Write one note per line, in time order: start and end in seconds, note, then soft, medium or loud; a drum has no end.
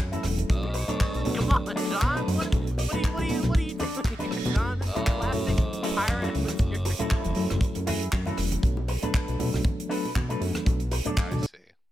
0.00 0.19 F#2 medium
0.12 0.47 F#3 medium
0.12 0.47 A3 medium
0.12 0.47 C#4 medium
0.12 0.23 E4 medium
0.12 0.47 E4 medium
0.12 0.24 F#4 medium
0.12 0.24 A4 medium
0.12 0.47 A4 loud
0.12 closed hi-hat medium
0.12 high conga medium
0.23 0.44 E1 medium
0.23 cross-stick medium
0.23 open hi-hat medium
0.23 high bongo soft
0.37 muted clean electric guitar stroke soft
0.37 closed hi-hat medium
0.37 high conga medium
0.49 0.84 B1 loud
0.49 0.63 F#3 medium
0.49 0.63 A3 medium
0.49 0.63 B3 medium
0.49 0.63 D4 medium
0.49 0.63 A4 medium
0.49 kick loud
0.49 closed hi-hat medium
0.63 high bongo medium
0.74 muted clean electric guitar stroke loud
0.74 open hi-hat medium
0.88 1.23 F#3 medium
0.88 1.23 A3 medium
0.88 1.23 B3 medium
0.88 1.32 D4 medium
0.88 1.23 D4 medium
0.88 1.33 A4 medium
0.88 1.23 A4 medium
0.88 1.33 C#5 medium
0.88 closed hi-hat medium
0.88 high bongo medium
0.88 low conga medium
1.00 kick medium
1.00 clap loud
1.00 closed hi-hat medium
1.14 1.23 B1 medium
1.14 closed hi-hat medium
1.25 1.37 B2 medium
1.25 1.73 F#3 medium
1.25 1.73 A3 medium
1.25 1.74 B3 medium
1.25 1.74 D4 medium
1.25 1.74 A4 loud
1.25 open hi-hat medium
1.25 high bongo medium
1.25 low conga medium
1.40 1.49 B1 medium
1.40 cross-stick medium
1.40 low conga medium
1.50 kick loud
1.50 closed hi-hat medium
1.50 high bongo medium
1.50 high conga medium
1.66 closed hi-hat medium
1.75 1.90 F#3 medium
1.75 1.90 A3 medium
1.75 1.90 B3 medium
1.75 1.96 D4 loud
1.75 1.90 D4 medium
1.75 1.96 A4 loud
1.75 1.90 A4 loud
1.75 1.97 D5 loud
1.75 open hi-hat loud
1.91 2.00 B2 soft
1.91 high bongo medium
2.01 2.23 B2 medium
2.01 kick medium
2.01 clap loud
2.01 closed hi-hat medium
2.01 high conga medium
2.15 2.50 F#3 medium
2.15 2.50 A3 medium
2.15 2.50 B3 medium
2.15 2.27 D4 medium
2.15 2.50 D4 medium
2.15 2.27 A4 medium
2.15 2.50 A4 medium
2.15 2.28 B4 medium
2.15 closed hi-hat soft
2.15 high bongo medium
2.27 2.38 F#2 medium
2.27 open hi-hat loud
2.41 muted clean electric guitar stroke soft
2.41 cross-stick medium
2.41 closed hi-hat medium
2.41 high conga medium
2.52 2.87 B1 loud
2.52 2.66 F#3 medium
2.52 2.66 A3 medium
2.52 2.67 B3 medium
2.52 2.67 D4 medium
2.52 2.67 A4 medium
2.52 kick loud
2.52 closed hi-hat medium
2.52 high bongo medium
2.67 closed hi-hat soft
2.78 muted clean electric guitar stroke loud
2.78 open hi-hat loud
2.78 high bongo soft
2.91 3.26 F#3 medium
2.91 3.26 A3 medium
2.91 3.26 B3 medium
2.91 3.36 D4 medium
2.91 3.27 D4 medium
2.91 3.36 A4 medium
2.91 3.27 A4 medium
2.91 3.36 B4 medium
2.91 closed hi-hat soft
2.91 low conga medium
3.04 kick medium
3.04 clap loud
3.04 closed hi-hat medium
3.18 3.27 B1 medium
3.18 closed hi-hat soft
3.18 high bongo medium
3.18 high conga medium
3.29 3.40 B2 medium
3.29 3.77 F#3 medium
3.29 3.77 A3 medium
3.29 3.77 B3 medium
3.29 3.78 D4 medium
3.29 3.78 A4 loud
3.29 open hi-hat medium
3.29 low conga medium
3.43 3.52 B1 medium
3.43 cross-stick medium
3.43 closed hi-hat soft
3.43 high bongo medium
3.43 low conga medium
3.54 kick loud
3.54 closed hi-hat medium
3.54 reverse cymbal medium
3.69 closed hi-hat medium
3.79 3.99 D4 loud
3.79 4.00 A4 loud
3.79 4.00 D5 loud
3.79 open hi-hat loud
3.79 high bongo medium
3.79 high conga medium
3.95 closed hi-hat medium
4.04 kick loud
4.04 clap loud
4.04 closed hi-hat medium
4.04 high bongo medium
4.19 4.28 F#3 medium
4.19 4.28 A3 medium
4.19 4.28 B3 medium
4.19 4.30 D4 medium
4.19 4.28 D4 medium
4.19 4.31 A4 medium
4.19 4.28 A4 medium
4.19 4.31 B4 medium
4.19 closed hi-hat medium
4.19 high conga medium
4.30 4.42 B2 soft
4.30 4.53 F#3 medium
4.30 4.53 A3 medium
4.30 4.54 B3 medium
4.30 4.54 D4 medium
4.30 4.54 A4 medium
4.30 cross-stick medium
4.30 open hi-hat medium
4.44 4.54 B2 medium
4.44 muted clean electric guitar stroke soft
4.44 closed hi-hat medium
4.44 high bongo medium
4.44 high conga medium
4.56 4.91 F#1 medium
4.56 4.70 F#3 medium
4.56 4.70 A3 medium
4.56 4.70 C#4 medium
4.56 4.70 E4 medium
4.56 4.70 A4 medium
4.56 kick loud
4.56 closed hi-hat medium
4.56 high bongo soft
4.81 muted clean electric guitar stroke loud
4.81 open hi-hat medium
4.95 5.30 F#3 medium
4.95 5.30 A3 medium
4.95 5.30 C#4 medium
4.95 5.39 E4 medium
4.95 5.30 E4 medium
4.95 5.40 F#4 medium
4.95 5.30 A4 medium
4.95 5.40 A4 medium
4.95 closed hi-hat soft
4.95 high bongo medium
4.95 low conga medium
5.07 kick loud
5.07 clap loud
5.07 closed hi-hat medium
5.22 5.30 F#1 medium
5.22 closed hi-hat soft
5.22 high bongo medium
5.32 5.44 F#2 medium
5.32 5.81 F#3 medium
5.32 5.81 A3 medium
5.32 5.81 C#4 medium
5.32 5.81 E4 medium
5.32 5.81 A4 loud
5.32 open hi-hat medium
5.32 low conga medium
5.47 5.56 F#1 medium
5.47 cross-stick medium
5.47 low conga medium
5.58 kick loud
5.58 closed hi-hat medium
5.58 high bongo medium
5.58 high conga medium
5.73 closed hi-hat medium
5.83 5.97 F#3 medium
5.83 5.97 A3 medium
5.83 5.97 C#4 medium
5.83 6.03 E4 loud
5.83 5.97 E4 medium
5.83 6.03 F#4 loud
5.83 5.98 A4 loud
5.83 6.04 A4 loud
5.83 open hi-hat loud
5.83 high bongo soft
5.98 6.07 F#2 soft
6.08 6.29 F#2 medium
6.08 kick medium
6.08 clap loud
6.08 high conga medium
6.22 6.57 F#3 medium
6.22 6.57 A3 medium
6.22 6.57 C#4 medium
6.22 6.34 E4 medium
6.22 6.57 E4 medium
6.22 6.34 F#4 medium
6.22 6.57 A4 loud
6.22 6.35 A4 loud
6.22 closed hi-hat medium
6.22 high bongo medium
6.35 6.46 C#2 medium
6.35 open hi-hat medium
6.48 muted clean electric guitar stroke soft
6.48 cross-stick medium
6.48 closed hi-hat medium
6.48 high bongo soft
6.48 high conga medium
6.59 6.94 F#1 loud
6.59 6.74 F#3 medium
6.59 6.74 A3 medium
6.59 6.74 C#4 medium
6.59 6.74 E4 medium
6.59 6.74 A4 medium
6.59 kick loud
6.59 closed hi-hat medium
6.74 closed hi-hat soft
6.85 muted clean electric guitar stroke loud
6.85 open hi-hat loud
6.85 high bongo medium
6.99 7.33 F#3 medium
6.99 7.33 A3 medium
6.99 7.33 C#4 medium
6.99 7.43 E4 medium
6.99 7.33 E4 medium
6.99 7.43 F#4 medium
6.99 7.33 A4 medium
6.99 7.44 A4 medium
6.99 closed hi-hat medium
6.99 low conga medium
7.10 kick loud
7.10 clap loud
7.10 closed hi-hat medium
7.10 high bongo medium
7.24 7.34 F#1 medium
7.24 closed hi-hat soft
7.24 high conga medium
7.35 7.47 F#2 medium
7.35 7.84 F#3 medium
7.35 7.84 A3 medium
7.35 7.84 C#4 medium
7.35 7.85 E4 medium
7.35 7.85 A4 loud
7.35 open hi-hat medium
7.50 7.59 F#1 medium
7.50 cross-stick medium
7.50 closed hi-hat medium
7.50 high bongo medium
7.50 low conga medium
7.61 kick loud
7.61 closed hi-hat medium
7.75 8.09 F#2 medium
7.75 closed hi-hat medium
7.75 high bongo medium
7.87 8.01 F#3 medium
7.87 8.01 A3 medium
7.87 8.01 C#4 medium
7.87 8.06 E4 loud
7.87 8.01 E4 medium
7.87 8.07 F#4 loud
7.87 8.07 G#4 loud
7.87 8.01 A4 loud
7.87 open hi-hat loud
7.87 high conga medium
8.02 closed hi-hat soft
8.13 8.33 F#2 medium
8.13 kick loud
8.13 clap loud
8.13 closed hi-hat medium
8.13 high bongo medium
8.26 8.60 F#3 medium
8.26 8.60 A3 medium
8.26 8.60 C#4 medium
8.26 8.37 E4 medium
8.26 8.60 E4 medium
8.26 8.38 F#4 medium
8.26 8.38 A4 loud
8.26 closed hi-hat soft
8.26 high conga medium
8.37 8.58 E1 medium
8.37 cross-stick medium
8.37 open hi-hat loud
8.37 high bongo soft
8.52 muted clean electric guitar stroke soft
8.52 closed hi-hat medium
8.52 high conga medium
8.62 8.98 B1 loud
8.62 8.77 F#3 medium
8.62 8.77 A3 medium
8.62 8.77 B3 medium
8.62 8.77 D4 medium
8.62 8.77 A4 medium
8.62 kick loud
8.62 closed hi-hat medium
8.77 high bongo medium
8.88 muted clean electric guitar stroke loud
8.88 open hi-hat loud
9.02 9.36 F#3 medium
9.02 9.36 A3 medium
9.02 9.37 B3 medium
9.02 9.46 D4 medium
9.02 9.37 D4 medium
9.02 9.47 A4 medium
9.02 9.37 A4 medium
9.02 9.47 B4 medium
9.02 closed hi-hat medium
9.02 high bongo medium
9.02 low conga medium
9.14 kick loud
9.14 clap loud
9.14 closed hi-hat medium
9.28 9.37 B1 medium
9.28 closed hi-hat medium
9.39 9.50 B2 medium
9.39 9.87 F#3 medium
9.39 9.87 A3 medium
9.39 9.88 B3 medium
9.39 9.88 D4 medium
9.39 9.88 A4 loud
9.39 open hi-hat medium
9.39 high bongo medium
9.39 low conga medium
9.54 9.62 B1 medium
9.54 cross-stick medium
9.54 low conga medium
9.64 kick loud
9.64 closed hi-hat medium
9.64 high bongo medium
9.64 high conga medium
9.80 closed hi-hat medium
9.89 10.04 F#3 medium
9.89 10.04 A3 medium
9.89 10.04 B3 medium
9.89 10.10 D4 loud
9.89 10.04 D4 medium
9.89 10.10 A4 loud
9.89 10.04 A4 loud
9.89 10.10 B4 loud
9.89 open hi-hat loud
10.05 10.14 B2 soft
10.05 high bongo medium
10.15 10.36 B2 medium
10.15 kick loud
10.15 clap loud
10.15 closed hi-hat medium
10.15 high conga medium
10.29 10.63 F#3 medium
10.29 10.63 A3 medium
10.29 10.63 B3 medium
10.29 10.41 D4 medium
10.29 10.64 D4 medium
10.29 10.64 A4 medium
10.29 10.41 A4 medium
10.29 10.41 B4 medium
10.29 closed hi-hat soft
10.29 high bongo soft
10.41 10.52 F#2 medium
10.41 open hi-hat loud
10.55 muted clean electric guitar stroke soft
10.55 cross-stick medium
10.55 closed hi-hat medium
10.55 high conga medium
10.65 11.01 B1 medium
10.65 10.80 F#3 medium
10.65 10.80 A3 medium
10.65 10.80 B3 medium
10.65 10.80 D4 medium
10.65 10.80 A4 medium
10.65 kick loud
10.65 closed hi-hat medium
10.65 high bongo medium
10.80 closed hi-hat medium
10.91 muted clean electric guitar stroke loud
10.91 open hi-hat loud
10.91 high bongo soft
11.05 11.40 F#3 medium
11.05 11.39 A3 medium
11.05 11.40 B3 medium
11.05 11.46 D4 medium
11.05 11.40 D4 medium
11.05 11.40 A4 medium
11.05 11.46 A4 medium
11.05 11.46 D5 medium
11.05 closed hi-hat soft
11.05 low conga medium
11.17 kick loud
11.17 clap loud
11.17 closed hi-hat medium
11.31 11.40 B1 medium
11.31 closed hi-hat soft
11.31 high bongo medium
11.31 high conga medium
11.41 11.46 B2 medium
11.41 11.46 F#3 medium
11.41 11.46 A3 medium
11.41 11.46 B3 medium
11.41 11.46 D4 medium
11.41 11.46 A4 loud
11.41 open hi-hat loud